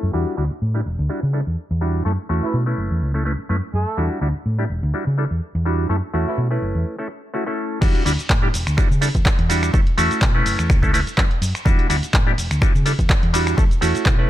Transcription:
Already playing: clav A3 C#4 E4 A4
0.03 fingered electric bass F#2
0.13 fingered electric bass E2, clav G3 D4 E4 F#4
0.37 fingered electric bass D2, clav G3 D4 E4 F#4
0.51 muted fingered electric bass stroke
0.62 fingered electric bass A2
0.74 clav G3 D4 E4 G4
0.86 fingered electric bass E1
0.99 fingered electric bass D2
1.09 clav G3 D4 E4 F#4
1.23 fingered electric bass C#3
1.33 clav G3 D4 E4 A4
1.47 fingered electric bass E2
1.71 fingered electric bass E2
1.81 clav G3 D4 E4 F#4
2.05 fingered electric bass F#2, clav A3 C#4 E4 A4
2.29 fingered electric bass E2, clav A3 C#4 E4 F#4
2.43 horn section E3 E4, muted fingered electric bass stroke
2.54 fingered electric bass B2
2.66 clav A3 C#4 E4 B4
2.78 fingered electric bass F#1
2.91 fingered electric bass E2
3.02 fingered electric bass C#2
3.14 clav A3 C#4 E4 A4
3.25 clav A3 C#4 E4 B4
3.39 muted fingered electric bass stroke
3.49 fingered electric bass F#2, clav A3 C#4 E4 B4
3.74 fingered electric bass F#2, horn section A3 A4
3.97 fingered electric bass E2, clav G3 D4 E4 F#4
4.21 fingered electric bass D2, clav G3 D4 E4 F#4
4.35 muted fingered electric bass stroke
4.46 fingered electric bass A2
4.59 clav G3 D4 E4 G4
4.70 fingered electric bass E1
4.83 fingered electric bass D2
4.94 clav G3 D4 E4 F#4
5.07 fingered electric bass C#3
5.18 clav G3 D4 E4 A4
5.31 fingered electric bass E2
5.55 fingered electric bass E2
5.65 clav G3 D4 E4 F#4
5.89 fingered electric bass F#2, clav A3 C#4 E4 A4
6.14 fingered electric bass E2, clav A3 C#4 E4 F#4
6.27 horn section E3 E4, muted fingered electric bass stroke
6.38 fingered electric bass B2
6.51 clav A3 C#4 E4 B4
6.62 fingered electric bass F#1
6.75 fingered electric bass E2
6.99 clav A3 C#4 E4 A4
7.34 clav A3 C#4 E4 F#4
7.46 clav A3 C#4 E4 A4
7.81 fingered electric bass E2, clav G3 D4 E4 F#4, kick, crash, ride, cabasa
7.95 closed hi-hat
8.05 fingered electric bass D2, clav G3 D4 E4 F#4, open hi-hat, ride, cabasa
8.19 closed hi-hat, cabasa
8.30 fingered electric bass A2, kick, clap, cabasa
8.42 clav G3 D4 E4 G4
8.54 fingered electric bass E1, open hi-hat, ride, cabasa
8.67 fingered electric bass D2, finger snap, closed hi-hat, cabasa
8.77 clav G3 D4 E4 F#4, finger snap, muted fingered electric bass stroke, kick, ride, cabasa
8.91 fingered electric bass C#3, cabasa
9.01 clav G3 D4 E4 A4, open hi-hat, ride, cabasa
9.15 fingered electric bass E2, kick, closed hi-hat, cabasa
9.26 kick, clap, ride, cabasa
9.39 fingered electric bass E2, closed hi-hat
9.49 clav G3 D4 E4 F#4, open hi-hat, ride, cabasa
9.63 finger snap, closed hi-hat, cabasa
9.73 fingered electric bass F#2, clav A3 C#4 E4 A4, kick, ride, cabasa
9.87 closed hi-hat
9.98 fingered electric bass E2, clav A3 C#4 E4 F#4, open hi-hat, ride, cabasa
10.11 closed hi-hat, cabasa
10.22 fingered electric bass B2, kick, clap, cabasa
10.35 clav A3 C#4 E4 B4
10.46 fingered electric bass F#1, open hi-hat, ride, cabasa
10.59 fingered electric bass E2, finger snap, closed hi-hat, cabasa
10.70 finger snap, kick, ride, cabasa
10.82 clav A3 C#4 E4 A4, kick, cabasa
10.93 clav A3 C#4 E4 B4, open hi-hat, ride, cabasa
11.07 muted fingered electric bass stroke, closed hi-hat, cabasa
11.17 fingered electric bass F#2, clav A3 C#4 E4 B4, kick, clap, ride, cabasa
11.31 closed hi-hat
11.42 fingered electric bass F#2, open hi-hat, ride, cabasa
11.55 finger snap, closed hi-hat, cabasa
11.65 fingered electric bass E2, clav G3 D4 E4 F#4, kick, ride, cabasa
11.79 closed hi-hat
11.89 fingered electric bass D2, clav G3 D4 E4 F#4, open hi-hat, ride, cabasa
12.03 muted fingered electric bass stroke, closed hi-hat, cabasa
12.14 fingered electric bass A2, kick, clap, ride, cabasa
12.26 clav G3 D4 E4 G4
12.38 fingered electric bass E1, open hi-hat, ride, cabasa
12.51 fingered electric bass D2, finger snap, closed hi-hat, cabasa
12.62 clav G3 D4 E4 F#4, finger snap, kick, ride, cabasa
12.75 fingered electric bass C#3, cabasa
12.86 clav G3 D4 E4 A4, open hi-hat, ride, cabasa
12.99 fingered electric bass E2, kick, closed hi-hat, cabasa
13.10 kick, clap, ride, cabasa
13.23 fingered electric bass E2, closed hi-hat
13.33 clav G3 D4 E4 F#4, open hi-hat, ride, cabasa
13.47 finger snap, closed hi-hat, cabasa
13.57 fingered electric bass F#2, clav A3 C#4 E4 A4, kick, ride, cabasa
13.71 closed hi-hat, cabasa
13.81 fingered electric bass E2, clav A3 C#4 E4 F#4, open hi-hat, ride, cabasa
13.95 muted fingered electric bass stroke, closed hi-hat, cabasa
14.06 fingered electric bass B2, kick, clap, ride, cabasa
14.18 clav A3 C#4 E4 B4

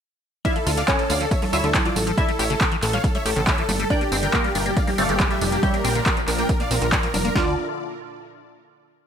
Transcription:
0.45 acid bass D3, synth pluck E4 E5, supersaw synth D5 F5, kick, closed hi-hat, tambourine
0.56 acid bass F3, supersaw synth A4, closed hi-hat, tambourine
0.66 analog synth bass D2, acid bass F4, supersaw synth A4, open hi-hat, tambourine
0.77 acid bass D3, supersaw synth D5 F5, closed hi-hat, tambourine
0.88 acid bass D3, synth pluck C#4 C#5, supersaw synth A4, kick, clap, closed hi-hat, tambourine
0.99 acid bass E3, supersaw synth A4, closed hi-hat, tambourine
1.09 analog synth bass D2, acid bass A3, supersaw synth D5 F5, open hi-hat, tambourine
1.20 acid bass F3, supersaw synth A4, closed hi-hat, tambourine
1.31 acid bass D3, supersaw synth C#5 E5, kick, closed hi-hat, tambourine
1.42 acid bass F3, supersaw synth A4, open hi-hat, tambourine, high conga
1.53 analog synth bass D2, synth pluck E4 E5, acid bass F4, supersaw synth C#5 E5, open hi-hat, tambourine
1.64 analog synth bass D2, acid bass D3, supersaw synth A4, closed hi-hat, tambourine
1.74 acid bass D3, supersaw synth A4, kick, clap, closed hi-hat, tambourine, high conga
1.85 acid bass E3, supersaw synth F4 D5, closed hi-hat, tambourine
1.96 analog synth bass A1, acid bass A3, supersaw synth A4, open hi-hat, tambourine, high conga
2.07 acid bass F3, supersaw synth A4, closed hi-hat, tambourine
2.18 acid bass C#3, synth pluck E4 E5, supersaw synth A4 D5, kick, closed hi-hat, tambourine
2.28 acid bass G3, supersaw synth A4, closed hi-hat, tambourine
2.39 analog synth bass A1, acid bass G4, supersaw synth C#5 E5, open hi-hat, tambourine
2.50 acid bass C#3, supersaw synth A4, closed hi-hat, tambourine
2.61 acid bass C#3, supersaw synth A4, kick, clap, closed hi-hat, tambourine
2.72 acid bass E3, closed hi-hat, tambourine
2.82 analog synth bass A1, acid bass A3, supersaw synth A4, clap, open hi-hat, tambourine
2.93 acid bass G3, supersaw synth C#5 F5, closed hi-hat, tambourine
3.04 acid bass C#3, supersaw synth A4, kick, closed hi-hat, tambourine
3.15 acid bass G3, supersaw synth C#5 E5, closed hi-hat, tambourine
3.25 analog synth bass A1, acid bass G4, supersaw synth A4, open hi-hat, tambourine
3.36 analog synth bass A1, acid bass C#3, supersaw synth A4, closed hi-hat, tambourine
3.47 acid bass C#3, supersaw synth C#5 E5, kick, clap, closed hi-hat, tambourine
3.58 acid bass E3, supersaw synth A4, closed hi-hat, tambourine
3.69 analog synth bass G1, acid bass A3, supersaw synth A4, open hi-hat, tambourine, high conga
3.79 acid bass G3, supersaw synth A4, closed hi-hat, tambourine
3.90 analog synth pad A#2 G3 D4, acid bass D3, synth pluck D4 D5, supersaw synth A#4 G5, kick, closed hi-hat, tambourine
4.01 acid bass A#3, supersaw synth G4, closed hi-hat, tambourine
4.12 analog synth bass G1, acid bass C4, supersaw synth G4, open hi-hat, tambourine
4.23 acid bass D3, supersaw synth A#4 G5, closed hi-hat, tambourine
4.33 acid bass D3, synth pluck A#3 A#4, kick, clap, closed hi-hat, tambourine
4.44 acid bass G3, supersaw synth G4, closed hi-hat, tambourine
4.55 analog synth bass G1, acid bass D4, supersaw synth A#4 G5, open hi-hat, tambourine
4.66 acid bass A#3, supersaw synth G4, closed hi-hat, tambourine
4.77 acid bass D3, supersaw synth D5 F5, kick, closed hi-hat, tambourine
4.87 acid bass A#3, supersaw synth G4, open hi-hat, tambourine, high conga
4.98 analog synth bass G1, synth pluck A3 A4, acid bass C4, supersaw synth D5 F5, open hi-hat, tambourine
5.09 analog synth bass G1, acid bass D3, supersaw synth G4, closed hi-hat, tambourine
5.20 acid bass D3, supersaw synth G4, kick, clap, closed hi-hat, tambourine, high conga
5.30 acid bass G3, supersaw synth G4 E5, closed hi-hat, tambourine
5.41 analog synth bass F1, acid bass D4, supersaw synth G4, open hi-hat, tambourine, high conga
5.52 acid bass A#3, supersaw synth G4, closed hi-hat, tambourine
5.63 acid bass D3, analog synth pad F3, synth pluck G3 G4, supersaw synth C#5 E5, kick, closed hi-hat, tambourine
5.74 acid bass A#3, supersaw synth A#4, closed hi-hat, tambourine
5.84 analog synth bass A#1, acid bass C4, supersaw synth A#4 G5, open hi-hat, tambourine
5.95 acid bass D3, supersaw synth A#4, closed hi-hat, tambourine
6.06 acid bass D3, supersaw synth A#4, kick, clap, closed hi-hat, tambourine
6.17 acid bass F3, closed hi-hat, tambourine
6.28 analog synth bass A#1, acid bass D4, supersaw synth A#4, clap, open hi-hat, tambourine
6.38 acid bass A#3, supersaw synth A#4 G5, closed hi-hat, tambourine
6.49 acid bass D3, supersaw synth A#4, kick, closed hi-hat, tambourine
6.60 acid bass A#3, supersaw synth D5 F5, closed hi-hat, tambourine
6.71 analog synth bass A#1, acid bass C4, supersaw synth A#4, open hi-hat, tambourine
6.81 analog synth bass A#1, acid bass D3, supersaw synth A#4, closed hi-hat, tambourine
6.92 acid bass D3, supersaw synth A#4 D5, kick, clap, closed hi-hat, tambourine
7.03 acid bass F3, supersaw synth A#4, closed hi-hat, tambourine
7.14 analog synth bass F1, acid bass D4, supersaw synth A#4, open hi-hat, tambourine, high conga
7.25 acid bass A#3, supersaw synth A#4, closed hi-hat, tambourine
7.35 analog synth bass D2, acid bass D3, analog synth pad D3 D4 E4 F4 A4, synth pluck F4, supersaw synth D5, kick, snare

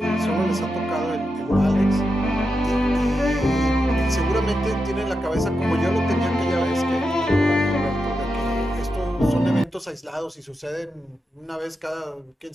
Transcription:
Already playing: upright piano F2 D3 F3 A3 F4, upright bass F2, cello A3, string section A3 D4 F4
0.31 cello G3
0.55 cello F3
1.48 upright piano G1 G2 D3 G3 B3, upright bass G1, string section B3 D4 G4
1.52 upright piano G4
1.74 cello G3
2.23 cello A3
2.45 cello B3
3.19 cello D4
3.40 upright piano C2 C3 E3 G3 C4 G4, upright bass C2, cello C4, string section C4 E4 G4
3.91 cello A3
4.39 cello G3
5.33 upright piano F2 C3 F3 A3, upright bass F2, string section C4 F4 A4
5.38 upright piano F4
5.61 cello A3
6.09 cello A#3
6.33 cello C4
7.04 cello E4
7.27 upright piano G1 G2 D3 G3 A#3 F4, upright bass G1, string section A#3 F4 G4, cello D4
7.76 cello C4
8.24 cello A#3
9.18 upright piano A#1 A#2 C3 F3 C4, upright bass A#1, string section C4 D4 A#5
9.22 upright piano D4
9.45 cello G3

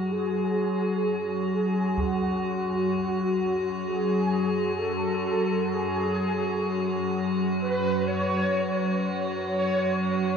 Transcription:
Already playing: synth drone F#2 F#3 F#4, ambient pad F#3 F#4 C#5 F#5, soft synth lead F#4
0.12 soft synth lead G#4
1.53 soft synth lead G#4
1.97 soft synth lead F#4, taiko
2.92 soft synth lead F#4
3.84 soft synth lead G#4
4.78 soft synth lead A4
5.73 soft synth lead G#4
7.61 soft synth lead B4
8.07 soft synth lead C#5
9.47 soft synth lead C#5

